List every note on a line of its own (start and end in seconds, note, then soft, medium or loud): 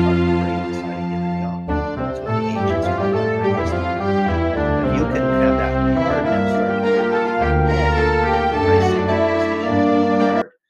0.00 1.48 F2 medium
0.00 1.34 F3 medium
0.00 1.39 F4 medium
0.00 1.35 F5 medium
0.00 1.44 A5 medium
1.68 1.76 D2 medium
1.68 1.95 D3 medium
1.68 1.81 D3 medium
1.68 1.77 D4 medium
1.68 1.96 D4 medium
1.68 1.77 D4 medium
1.68 1.75 D5 medium
1.68 1.96 D5 medium
1.96 2.06 C2 soft
1.96 2.28 C3 soft
1.96 2.11 C3 soft
1.96 2.10 C4 soft
1.96 2.05 C4 soft
1.96 2.06 C4 soft
1.96 2.07 C4 soft
1.96 2.26 C5 soft
1.96 2.27 C5 soft
2.26 2.35 A2 medium
2.26 2.55 A3 medium
2.26 2.56 A3 medium
2.26 2.39 A4 medium
2.26 2.55 A4 medium
2.26 2.36 A4 medium
2.26 2.56 A4 medium
2.26 2.55 A5 medium
2.26 2.56 A5 medium
2.55 2.70 G2 medium
2.55 2.72 G3 medium
2.55 2.63 G3 medium
2.55 2.69 G4 medium
2.55 2.70 G4 medium
2.55 2.62 G4 medium
2.55 2.71 G4 medium
2.55 2.70 G5 medium
2.55 2.70 G5 soft
2.69 2.76 E2 soft
2.69 2.84 E3 medium
2.69 2.78 E3 medium
2.69 2.76 E4 medium
2.69 2.85 E4 medium
2.69 2.86 E4 medium
2.69 2.75 E5 soft
2.69 2.85 E5 medium
2.82 2.90 F2 medium
2.82 2.91 F3 medium
2.82 2.99 F4 medium
2.82 2.89 F5 medium
2.82 3.00 F5 medium
2.86 2.93 F3 medium
2.86 3.00 F4 medium
2.98 3.13 G2 medium
2.98 3.06 G3 medium
2.98 3.07 G3 medium
2.98 3.15 G4 medium
2.98 3.14 G4 medium
2.98 3.15 G4 medium
2.98 3.13 G5 soft
2.98 3.06 G5 soft
3.13 3.42 A2 medium
3.13 3.42 A3 medium
3.13 3.27 A3 medium
3.13 3.41 A4 medium
3.13 3.23 A4 medium
3.13 3.42 A4 medium
3.13 3.24 A4 medium
3.13 3.42 A5 medium
3.13 3.24 A5 medium
3.41 3.57 G2 medium
3.41 3.48 G3 medium
3.41 3.57 G3 medium
3.41 3.56 G4 medium
3.41 3.57 G4 medium
3.41 3.49 G4 medium
3.41 3.56 G5 medium
3.41 3.49 G5 medium
3.55 3.71 E2 soft
3.55 3.71 E3 medium
3.55 3.64 E3 medium
3.55 3.71 E4 medium
3.55 3.73 E4 medium
3.55 3.71 E4 medium
3.55 3.72 E4 medium
3.55 3.70 E5 medium
3.55 3.63 E5 soft
3.69 3.99 F2 medium
3.69 3.84 F3 medium
3.69 4.00 F3 medium
3.69 3.99 F4 medium
3.69 3.80 F4 medium
3.69 3.98 F5 medium
3.69 3.99 F5 medium
3.98 4.26 G2 medium
3.98 4.27 G3 medium
3.98 4.27 G4 medium
3.98 4.30 G4 medium
3.98 4.28 G4 medium
3.98 4.27 G5 medium
4.27 4.56 E2 medium
4.27 4.40 E3 medium
4.27 4.55 E3 medium
4.27 4.56 E4 medium
4.27 4.55 E4 medium
4.27 4.56 E4 medium
4.27 4.56 E5 medium
4.27 4.36 E5 medium
4.54 4.83 D2 medium
4.54 4.68 D3 medium
4.54 4.82 D3 medium
4.54 4.84 D4 medium
4.54 4.64 D4 medium
4.54 4.86 D4 medium
4.54 4.84 D4 medium
4.54 4.83 D5 medium
4.54 4.64 D5 medium
4.83 4.97 C2 medium
4.83 4.97 C3 medium
4.83 4.98 C3 medium
4.83 4.90 C4 medium
4.83 4.98 C4 medium
4.83 4.99 C4 medium
4.83 4.98 C5 medium
4.83 4.90 C5 medium
4.97 5.12 A#1 medium
4.97 5.04 A#2 medium
4.97 5.12 A#2 medium
4.97 5.12 A#3 medium
4.97 5.13 A#3 medium
4.97 5.12 A#4 medium
4.97 5.03 A#4 medium
5.11 5.97 C2 medium
5.11 5.95 C3 medium
5.11 5.96 C3 medium
5.11 5.97 C4 medium
5.11 5.99 C4 medium
5.11 5.96 C4 medium
5.11 5.75 C5 medium
5.11 5.96 C5 medium
5.96 6.11 E2 medium
5.96 6.11 E3 medium
5.96 6.03 E3 medium
5.96 6.12 E4 medium
5.96 6.13 E4 medium
5.96 6.12 E4 medium
5.96 6.03 E5 medium
5.96 6.12 E5 medium
6.10 6.26 D2 medium
6.10 6.23 D3 medium
6.10 6.26 D3 medium
6.10 6.26 D4 medium
6.10 6.17 D4 medium
6.10 6.26 D4 medium
6.10 6.18 D4 medium
6.10 6.26 D5 medium
6.10 6.18 D5 medium
6.24 6.73 G2 medium
6.24 8.47 A#3 medium
6.24 8.48 A#3 medium
6.24 6.33 E4 medium
6.24 8.48 F4 medium
6.24 6.54 E5 medium
6.24 6.55 E5 medium
6.24 8.49 F5 medium
6.54 6.60 D4 medium
6.54 6.69 D5 medium
6.54 6.70 D5 medium
6.69 6.75 G4 medium
6.69 6.84 G5 medium
6.83 6.91 A#3 medium
6.83 6.91 D4 medium
6.83 6.97 A#4 medium
6.83 6.93 F5 medium
6.83 6.93 G5 medium
6.83 6.98 A#5 medium
6.98 7.13 G4 medium
6.98 7.13 G5 medium
7.11 7.26 A4 medium
7.11 7.27 A5 medium
7.26 7.32 F4 medium
7.26 7.41 F5 medium
7.39 7.87 D2 medium
7.39 7.49 G4 medium
7.39 7.50 G5 medium
7.43 7.70 G5 medium
7.68 7.96 A#4 medium
7.68 7.96 A#5 medium
7.68 7.97 A#5 medium
7.96 8.05 A#3 medium
7.96 8.05 D4 medium
7.96 8.24 A4 medium
7.96 8.05 F5 medium
7.96 8.04 G5 medium
7.96 8.24 A5 medium
7.96 8.25 A5 medium
8.23 8.52 G4 medium
8.23 8.51 G5 medium
8.23 8.52 G5 medium
8.51 8.99 F#2 medium
8.51 9.61 A3 medium
8.51 9.65 A3 medium
8.51 10.42 D4 medium
8.51 8.80 A4 medium
8.51 10.42 D5 medium
8.51 8.80 A5 medium
8.79 8.94 F#4 medium
8.79 8.94 F#5 medium
8.79 8.87 F#5 medium
8.93 9.08 D4 medium
8.93 9.08 D5 medium
8.93 9.01 D5 medium
9.07 9.16 A3 medium
9.07 9.63 E4 medium
9.07 9.17 F#4 medium
9.07 9.17 D5 medium
9.07 9.62 E5 medium
9.07 9.64 E5 medium
9.07 9.17 A5 medium
9.63 10.10 G2 medium
9.63 10.42 A#3 medium
9.63 10.33 D4 medium
9.63 10.34 D5 medium
10.20 10.29 A#3 medium
10.20 10.28 A#4 medium
10.20 10.28 D5 medium
10.20 10.28 G5 medium
10.35 10.42 E4 medium
10.35 10.42 E5 medium
10.35 10.41 E5 medium